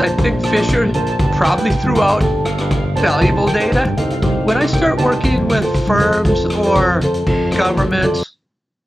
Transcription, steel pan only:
0.00 0.42 C5 medium
0.00 0.41 A5 medium
0.45 0.92 C5 medium
0.45 0.93 A5 medium
0.95 1.02 C5 medium
0.95 1.01 A5 medium
1.02 1.08 A5 medium
1.10 1.17 A5 medium
1.18 1.24 A5 medium
1.25 1.32 A5 medium
1.33 1.40 A5 medium
1.45 1.52 B4 medium
1.45 1.52 G5 medium
1.53 1.60 G5 medium
1.61 1.67 G5 medium
1.68 1.73 G5 medium
1.74 1.80 G5 medium
1.82 1.89 G5 medium
1.95 2.43 A4 medium
1.95 2.42 F5 medium
2.46 2.53 A4 medium
2.46 2.52 F5 medium
2.54 2.60 F5 medium
2.61 2.67 F5 medium
2.68 2.76 F5 medium
2.77 2.83 F5 medium
2.84 2.91 F5 medium
2.96 3.04 C5 medium
2.96 3.02 A5 medium
3.03 3.10 A5 medium
3.11 3.18 A5 medium
3.19 3.24 A5 medium
3.25 3.33 A5 medium
3.34 3.42 A5 medium
3.47 3.55 A#4 medium
3.47 3.53 G5 medium
3.54 3.59 G5 medium
3.60 3.67 G5 medium
3.68 3.76 G5 medium
3.77 3.84 G5 medium
3.85 3.92 G5 medium
3.97 4.05 A4 medium
3.97 4.03 F5 medium
4.04 4.11 F5 medium
4.12 4.18 F5 medium
4.19 4.25 F5 medium
4.27 4.34 F5 medium
4.35 4.42 F5 medium
4.48 4.72 A4 medium
4.48 4.72 F5 medium
4.73 4.98 A#4 medium
4.73 5.00 G5 medium
4.98 6.72 C5 medium
4.98 6.72 A5 medium

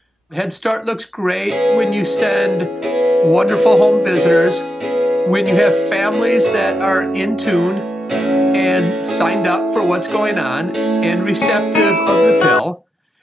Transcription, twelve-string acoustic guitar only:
1.49 2.16 E3 medium
1.49 2.16 B3 medium
1.49 2.18 C#4 medium
1.49 2.17 G#4 medium
2.16 2.82 E3 soft
2.16 2.82 B3 soft
2.16 2.83 C#4 soft
2.16 2.83 G#4 medium
2.82 3.48 E3 medium
2.82 3.48 B3 medium
2.82 3.50 C#4 medium
2.82 3.50 G#4 medium
3.48 4.14 E3 medium
3.48 4.14 B3 medium
3.48 4.15 C#4 medium
3.48 4.15 G#4 medium
4.14 4.48 E3 medium
4.14 4.48 B3 medium
4.14 4.48 C#4 medium
4.14 4.46 G#4 medium
4.47 4.80 B3 soft
4.47 4.81 C#4 soft
4.47 4.81 G#4 soft
4.80 5.45 E3 soft
4.80 5.45 B3 soft
4.80 5.47 C#4 soft
4.80 5.47 G#4 medium
5.46 6.11 E3 medium
5.46 6.12 B3 medium
5.46 6.13 C#4 medium
5.46 6.14 G#4 medium
6.12 6.45 E3 medium
6.12 6.45 B3 soft
6.12 6.44 C#4 medium
6.12 6.44 G#4 medium
6.44 7.45 F#2 soft
6.44 7.45 C#3 soft
6.44 7.43 E3 medium
6.44 7.44 A3 medium
6.44 7.45 C#4 medium
6.44 7.44 F#4 medium
7.43 8.10 E3 soft
7.43 8.11 A3 medium
7.43 8.11 C#4 soft
7.43 8.11 F#4 medium
8.10 8.76 F#2 medium
8.10 8.77 C#3 medium
8.10 8.75 E3 medium
8.10 8.76 A3 medium
8.10 8.78 C#4 medium
8.10 8.78 F#4 medium
8.75 9.09 E3 soft
8.75 9.10 A3 medium
8.75 9.09 C#4 medium
8.75 9.08 F#4 medium
9.08 9.76 A3 soft
9.08 9.77 C#4 medium
9.08 9.76 E4 medium
9.08 9.75 G#4 medium
9.75 10.08 C#4 soft
9.75 10.09 E4 soft
9.75 10.09 G#4 soft
10.08 10.73 A3 soft
10.08 10.74 C#4 medium
10.08 10.75 E4 medium
10.08 10.76 G#4 medium
10.74 11.39 A3 medium
10.74 11.41 C#4 medium
10.74 11.42 E4 medium
10.74 11.43 G#4 medium
11.40 12.06 A3 medium
11.40 12.07 C#4 medium
11.40 12.07 E4 medium
11.40 12.08 G#4 medium
12.06 12.40 E3 medium
12.06 12.40 B3 medium
12.06 12.39 C#4 medium
12.06 12.38 G#4 medium
12.39 12.59 B3 soft
12.39 12.59 C#4 soft
12.39 12.59 G#4 medium

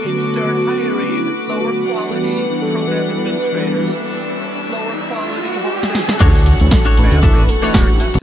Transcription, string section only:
0.00 1.81 B3 medium
0.00 1.81 F#4 medium
0.00 1.81 D6 medium
0.05 1.83 B4 medium
1.84 6.17 E3 medium
1.84 6.16 G3 medium
1.84 6.16 D4 medium
1.84 3.88 F#5 medium
3.90 6.18 E5 medium
6.20 8.19 A4 medium
6.20 8.19 F#5 medium
6.20 8.19 C#6 medium

